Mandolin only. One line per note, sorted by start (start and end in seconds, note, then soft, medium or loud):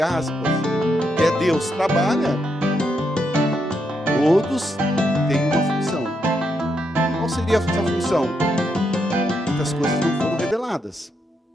0.44 0.54 C4 medium
0.44 0.54 E4 medium
0.44 0.55 D5 medium
0.44 0.55 G5 medium
1.16 1.26 C4 medium
1.16 1.27 E4 medium
1.16 1.27 D5 loud
1.16 1.27 G5 medium
1.89 1.99 B3 medium
1.89 1.99 G4 loud
1.89 1.99 D5 loud
1.89 1.99 G5 loud
2.62 2.71 B3 medium
2.62 2.71 G4 medium
2.62 2.72 D5 medium
2.62 2.72 G5 medium
3.34 3.43 A3 medium
3.34 3.44 F#4 medium
3.34 3.44 D5 loud
3.34 3.44 A5 loud
4.06 4.16 A3 medium
4.06 4.16 F#4 medium
4.06 4.16 D5 medium
4.06 4.16 A5 medium
4.78 4.88 B3 medium
4.78 4.88 G4 loud
4.78 4.88 D5 medium
4.78 4.88 G5 loud
5.51 5.60 B3 medium
5.51 5.61 G4 medium
5.51 5.61 D5 medium
5.51 5.61 G5 medium
6.23 6.32 C4 medium
6.23 6.33 E4 medium
6.23 6.33 C5 medium
6.23 6.33 A5 loud
6.95 7.05 C4 medium
6.95 7.05 E4 medium
6.95 7.05 C5 medium
6.95 7.05 A5 medium
7.67 7.77 C4 medium
7.67 7.77 F4 medium
7.67 7.77 C5 medium
7.67 7.77 A5 medium
8.40 8.49 C4 medium
8.40 8.49 F4 medium
8.40 8.49 C5 medium
8.40 8.50 A5 loud
9.12 9.21 B3 medium
9.12 9.21 F4 medium
9.12 9.21 B4 medium
9.12 9.22 G5 loud
9.83 9.93 B3 medium
9.83 9.93 F4 medium
9.83 9.93 B4 medium
9.83 9.94 G5 loud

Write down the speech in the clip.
aspas, que é Deus, trabalha, todos têm uma função. Qual seria essa função? Muitas coisas não foram reveladas.